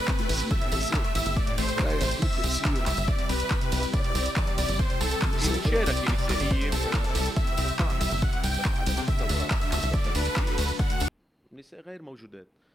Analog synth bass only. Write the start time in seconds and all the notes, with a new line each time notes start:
0.29 A1
0.72 A1
1.15 A1
1.26 G1
1.58 A1
2.01 A1
2.43 C2
2.86 C2
2.97 G1
3.29 C2
3.72 C2
4.15 C2
4.58 C2
4.69 G1
5.01 C2
5.44 C2
5.87 C2
6.29 C2
6.40 G1
6.72 C2
7.15 C2
7.58 C2
8.01 C2
8.11 G1
8.44 C2
8.87 C2
9.29 D2
9.72 D2
9.83 C2
10.15 D2
10.58 D2
11.01 D2